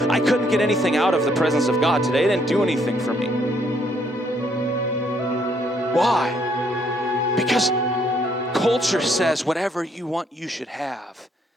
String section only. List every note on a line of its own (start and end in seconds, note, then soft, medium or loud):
0.00 9.33 B2 medium
0.00 9.33 B3 medium
0.00 4.39 D4 medium
0.00 0.71 F#4 medium
0.00 4.39 A4 medium
0.00 9.33 B4 medium
4.52 9.33 F#4 medium
5.30 9.33 G#4 medium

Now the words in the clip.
I couldn't get anything out of the presence of God today. It didn't do anything for me. Why? Because culture says whatever you want you should have.